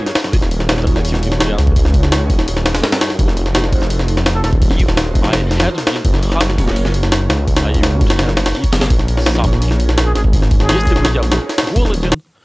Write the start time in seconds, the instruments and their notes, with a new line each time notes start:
0.06 snare, open hi-hat
0.15 snare, open hi-hat
0.24 snare
0.33 detuned saw bass D#1, analog synth pad D#4 F4 F#4 G#4 C#5, kick, open hi-hat
0.42 snare
0.51 open hi-hat
0.60 snare
0.69 snare, open hi-hat
0.78 snare
0.87 kick, open hi-hat
0.96 snare
1.05 open hi-hat
1.14 snare
1.23 open hi-hat
1.32 snare
1.40 snare, open hi-hat
1.58 detuned saw bass C#2, snare, open hi-hat
1.67 kick
1.76 analog synth pad D#4 F4 F#4 G#4 C#5, kick, open hi-hat
1.85 snare
1.94 kick, open hi-hat
2.03 snare
2.12 snare, open hi-hat
2.30 detuned saw bass D#1, kick, open hi-hat
2.39 snare
2.48 open hi-hat
2.57 snare
2.66 snare, open hi-hat
2.75 snare, open hi-hat
2.84 snare, open hi-hat
2.92 snare, open hi-hat
3.01 snare, open hi-hat
3.10 snare
3.19 detuned saw bass F1, analog synth pad D#4 F4 F#4 A4 C5, kick, open hi-hat
3.28 snare
3.37 open hi-hat
3.46 snare
3.55 snare, open hi-hat
3.64 snare
3.73 kick, open hi-hat
3.82 snare
3.90 open hi-hat
3.99 snare
4.08 open hi-hat
4.17 snare
4.26 snare, open hi-hat
4.35 muted trumpet A4
4.44 detuned saw bass D#1, muted trumpet A4, snare, open hi-hat
4.53 kick
4.62 analog synth pad D#4 F4 F#4 A4 C5, kick, open hi-hat
4.71 snare
4.80 kick, open hi-hat
4.88 snare
4.97 snare, open hi-hat
5.15 detuned saw bass F1, kick, open hi-hat
5.24 snare
5.33 snare, open hi-hat
5.51 snare, open hi-hat
5.60 snare, open hi-hat
5.78 snare, open hi-hat
5.87 snare, open hi-hat
5.96 snare
6.05 detuned saw bass F#1, analog synth pad C#4 F4 F#4 A#4 C#5, kick, open hi-hat
6.14 snare
6.23 open hi-hat
6.32 snare
6.40 snare, open hi-hat
6.50 snare
6.58 kick, open hi-hat
6.67 snare
6.76 open hi-hat
6.85 snare
6.94 open hi-hat
7.03 snare
7.12 snare, open hi-hat
7.29 detuned saw bass C#2, snare, open hi-hat
7.47 analog synth pad C#4 F4 F#4 A#4 C#5, kick, open hi-hat
7.56 snare, open hi-hat
7.74 kick, open hi-hat
7.83 snare, open hi-hat
8.01 detuned saw bass F#1, kick, open hi-hat
8.10 snare, open hi-hat
8.19 snare, open hi-hat
8.28 snare
8.37 snare, open hi-hat
8.46 snare, open hi-hat
8.55 snare
8.64 kick, open hi-hat
8.72 detuned saw bass F#1, snare, open hi-hat
8.81 detuned saw bass F#1, snare, open hi-hat
8.90 detuned saw bass A#1, analog synth pad C#4 F4 G#4 A#4 C#5, kick, open hi-hat
8.99 snare
9.08 open hi-hat
9.17 snare
9.26 snare, open hi-hat
9.35 snare
9.44 kick, open hi-hat
9.53 snare
9.62 open hi-hat
9.71 snare
9.80 open hi-hat
9.89 snare
9.98 snare, open hi-hat
10.06 muted trumpet G#4
10.15 detuned saw bass G#1, muted trumpet G#4, snare, open hi-hat
10.24 kick
10.33 analog synth pad C#4 F4 G#4 A#4 C#5, kick, open hi-hat
10.42 snare
10.51 kick, open hi-hat
10.60 muted trumpet G#4, snare
10.69 snare, open hi-hat
10.87 detuned saw bass A#1, kick, open hi-hat
10.96 snare
11.05 snare, open hi-hat
11.23 snare, open hi-hat
11.32 snare, open hi-hat
11.49 snare, open hi-hat
11.58 snare, open hi-hat
11.67 snare
11.76 detuned saw bass D#1, analog synth pad D#4 F4 F#4 G#4 C#5, kick, open hi-hat
11.85 snare
11.94 open hi-hat
12.03 snare